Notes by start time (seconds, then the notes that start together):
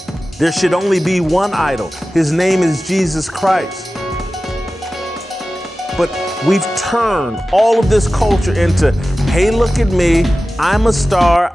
0.08 kick, closed hi-hat, tambourine, riser
0.22 tambourine
0.33 open hi-hat
0.46 F#5, closed hi-hat, tambourine
0.57 A3 C#4 F#4 C#5, kick, closed hi-hat, tambourine
0.71 tambourine
0.81 open hi-hat
0.95 closed hi-hat, tambourine
1.05 kick, closed hi-hat, tambourine
1.20 tambourine
1.29 open hi-hat
1.43 F#5, closed hi-hat, tambourine
1.53 A3 C#4 F#4 C#5, kick, closed hi-hat, tambourine
1.67 tambourine
1.78 open hi-hat
1.92 closed hi-hat, tambourine
2.02 kick, closed hi-hat
2.16 tambourine
2.26 open hi-hat
2.40 F#5, closed hi-hat, tambourine
2.50 A3 C#4 F#4 C#5, kick, closed hi-hat, tambourine
2.64 tambourine
2.75 open hi-hat
2.89 closed hi-hat, tambourine
2.99 kick, closed hi-hat, tambourine
3.12 tambourine
3.23 open hi-hat
3.37 F#5, closed hi-hat, tambourine
3.47 A3 C#4 F#4 C#5, kick, closed hi-hat, tambourine
3.60 tambourine
3.71 open hi-hat
3.85 closed hi-hat, tambourine
3.95 A3 C#4 F#4 C#5, kick, closed hi-hat, tambourine
4.10 tambourine
4.20 kick, open hi-hat
4.33 F#5, closed hi-hat, tambourine
4.44 A3 C#4 F#4 C#5, kick, closed hi-hat, tambourine
4.58 tambourine
4.68 kick, open hi-hat
4.82 F#5, closed hi-hat, tambourine
4.92 A3 C#4 F#4 C#5, kick, closed hi-hat, tambourine
5.06 tambourine
5.16 kick, open hi-hat
5.30 F#5, closed hi-hat, tambourine
5.40 A3 C#4 F#4 C#5, kick, closed hi-hat, tambourine
5.56 tambourine
5.65 kick, open hi-hat
5.79 F#5, closed hi-hat, tambourine
5.89 A3 C#4 F#4 C#5 F#5, kick, closed hi-hat, tambourine
6.03 kick, tambourine
6.13 A3 C#4 F#4 C#5 F#5, kick, open hi-hat
6.27 kick, closed hi-hat, tambourine
6.37 A3 C#4 F#4 C#5 F#5, kick, closed hi-hat, tambourine
6.51 kick, tambourine
6.61 A3 C#4 F#4 C#5 F#5, kick, open hi-hat
6.75 kick, closed hi-hat, tambourine
6.86 F#5
7.10 F#5
7.34 F#5
7.48 snare
7.58 F#5, snare
7.72 snare
7.82 F#1, kick, closed hi-hat, crash, tambourine, sub drop
7.97 tambourine
8.07 F#1, open hi-hat
8.21 F#5, closed hi-hat, tambourine
8.31 kick, snare, closed hi-hat, tambourine
8.45 F#2, tambourine
8.55 open hi-hat
8.69 closed hi-hat, tambourine
8.79 kick, closed hi-hat, tambourine
8.93 F#1, tambourine
9.03 open hi-hat
9.17 F#1, closed hi-hat, tambourine
9.27 kick, snare, closed hi-hat, tambourine
9.41 F#5, tambourine
9.52 F#1, open hi-hat
9.66 closed hi-hat, tambourine
9.76 kick, closed hi-hat, tambourine
9.90 tambourine
10.00 F#1, open hi-hat
10.14 E5, closed hi-hat, tambourine
10.24 E5, kick, snare, closed hi-hat, tambourine
10.38 tambourine
10.49 open hi-hat
10.63 closed hi-hat, tambourine
10.73 kick, closed hi-hat, tambourine
10.86 F#1, tambourine
10.97 open hi-hat
11.11 closed hi-hat, tambourine
11.21 kick, snare, closed hi-hat, tambourine